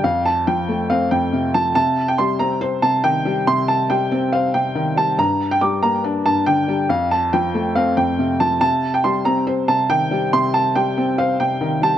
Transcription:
<<
  \new Staff \with { instrumentName = "Upright piano" } { \time 4/4 \key c \dorian \tempo 4 = 140 f''8 a''8 g''4 f''8 g''4 a''8 | a''8. g''16 c'''8 bes''8 r8 a''8 g''4 | c'''8 a''8 g''4 f''8 g''4 a''8 | bes''8. g''16 d'''8 bes''8 r8 a''8 g''4 |
f''8 a''8 g''4 f''8 g''4 a''8 | a''8. g''16 c'''8 bes''8 r8 a''8 g''4 | c'''8 a''8 g''4 f''8 g''4 a''8 | }
  \new Staff \with { instrumentName = "Felt piano" } { \clef bass \time 4/4 \key c \dorian f,4 f8 a8 c'8 f,8 c8 f8 | c4 g8 c'8 c''8 c8 ees8 g8 | c4 g8 c'8 c''8 c8 ees8 g8 | g,4 g8 bes8 d'8 g,8 d8 g8 |
f,4 f8 a8 c'8 f,8 c8 f8 | c4 g8 c'8 c''8 c8 ees8 g8 | c4 g8 c'8 c''8 c8 ees8 g8 | }
>>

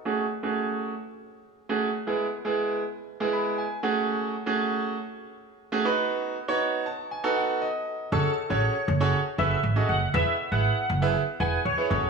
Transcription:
<<
  \new Staff \with { instrumentName = "Digital synth lead" } { \time 4/4 \key fis \dorian \tempo 4 = 119 r1 | r1 | r1 | r1 |
a'8 r16 cis''8. r4 e''8 r8 fis''16 r16 | e''8 r16 fis''8. r4 gis''8 cis''8. r16 | }
  \new Staff \with { instrumentName = "Grand piano" } { \time 4/4 \key fis \dorian << { r1 | r2 r8 b''8 gis''8 fis''8 | r1 | r4. a''8 gis''8 fis''8 dis''4 |
r1 | r1 | } \\ { <a cis' fis' gis'>16 r8 <a cis' fis' gis'>4 r4. <a cis' fis' gis'>16 r8 | <gis b e' gis'>16 r8 <gis b e' gis'>8. r8. <gis b e' gis'>8. r8 <a cis' fis' gis'>8~ | <a cis' fis' gis'>8 r16 <a cis' fis' gis'>4 r4. <a cis' fis' gis'>16 <b dis' fis' b'>8~ | <b dis' fis' b'>8 r16 <b dis' fis' cis''>8. r8. <b dis' fis' a'>8. r4 |
<cis' fis' gis' a' cis''>16 r8 <cis' fis' gis' a' cis''>8 r8 <cis' fis' gis' a' cis''>16 r8 <cis' fis' gis' a' b'>16 r8 <cis' fis' gis' a' dis''>16 r8 | <b e' gis' b' e''>16 r8 <b e' gis' b' e''>8 r8 <b e' gis' b' e''>16 r8 <b e' gis' b' fis''>16 r8 <b e' gis' b' e''>16 <cis' fis' gis' a' cis''>8 | } >> }
  \new Staff \with { instrumentName = "Upright bass" } { \clef bass \time 4/4 \key fis \dorian r1 | r1 | r1 | r1 |
fis,,16 r8 a,,8 r16 fis,,8. r16 fis,,8 gis,,8 fis,,8 | e,,16 r8 gis,,8 r16 fis,,8. r16 e,,8 e,16 r16 fis,,16 e,,16 | }
>>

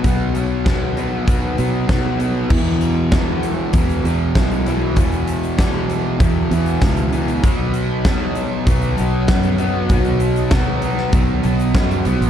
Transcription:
<<
  \new Staff \with { instrumentName = "Distorted electric guitar" } { \clef bass \time 4/4 \key e \mixolydian \tempo 4 = 97 <b, fis b>8 <fis b>8 <b, fis b>8 <fis b>8 <b, fis b>8 <fis b>8 <b, fis b>8 <fis b>8 | <e, b, e>4 <e, b, e>4 <e, b, e>8 <b, e>4 <b, e>8 | <e, b, e>4 <e, b, e>4 <e, b, e>8 <b, e>4 <b, e>8 | <b, fis b>4 <b, fis b>4 <b, fis b>8 <fis b>4 <fis b>8 |
<b, fis b>4 <b, fis b>4 <b, fis b>8 <fis b>4 <fis b>8 | }
  \new Staff \with { instrumentName = "Fingered electric bass" } { \clef bass \time 4/4 \key e \mixolydian b,,2 r8 b,8 b,4 | e,2 e,8 e,8 b,,4 | e,2 e,8 e,8 cis,4 | b,,2 b,,8 b,,8 fis,4 |
b,,2 b,,8 b,,8 fis,8 b,,16 a,,16 | }
  \new DrumStaff \with { instrumentName = "Drums" } \drummode { \time 4/4 <hh bd>8 hh8 <hh bd sn>8 hh8 <hh bd>8 hh8 <hh bd sn>8 hh8 | <cymc bd>8 hh8 <hh bd sn>8 hh8 <hh bd>16 hh16 hh8 <hh bd sn>16 hh16 hh8 | <hh bd>16 hh16 hh16 hh16 <hh bd sn>8 hh8 <hh bd>8 hh16 hh16 <hh bd sn>16 hh16 hh16 hh16 | <hh bd>8 hh8 <hh bd sn>8 hh8 <hh bd>16 hh16 hh8 <hh bd sn>16 hh16 hh8 |
<hh bd>16 hh16 hh16 hh16 <hh bd sn>8 hh16 sn16 <hh bd>8 hh16 hh16 <hh bd sn>16 hh16 hh16 hh16 | }
>>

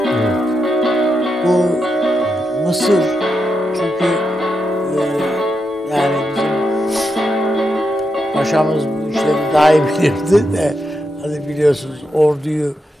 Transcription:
\new Staff \with { instrumentName = "Clean electric guitar" } { \time 4/4 \key e \dorian \tempo 4 = 76 <b dis' fis' cis''>8. <dis' fis' cis''>16 <b dis' fis' cis''>8 <b dis' fis' cis''>8. <dis' fis' cis''>16 <b dis' fis' cis''>16 <dis' fis' cis''>8. <b dis' fis' cis''>16 <dis' fis' cis''>16 | <fis e' a' cis''>8. <e' a' cis''>16 <fis e' a' cis''>8 <fis e' a' cis''>8. <e' a' cis''>16 <fis e' a' cis''>16 <e' a' cis''>8. <fis e' a' cis''>16 <e' a' cis''>16 | <a e' g' cis''>8. <e' g' cis''>16 <a e' g' cis''>8 <a e' g' cis''>16 <e' g' cis''>8 <e' g' cis''>16 <a e' g' cis''>4 <a e' g' cis''>16 <e' g' cis''>16 | <e d' g' b'>1 | }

